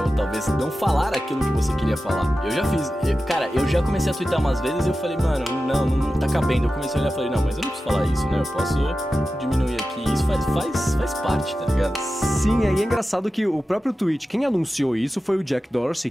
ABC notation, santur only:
X:1
M:4/4
L:1/16
Q:"Swing 16ths" 1/4=111
K:Dm
V:1 name="Santur"
z D z G z2 A z C2 G2 C z2 F | z D z G z2 A z C2 G2 C z2 F | z D z G z2 A z C2 G2 C z2 F | z D z G z2 A z C2 G2 C z2 F |
z D z G z2 A z C2 G2 C z2 F | z D z G z2 A z C2 G2 C z2 F |]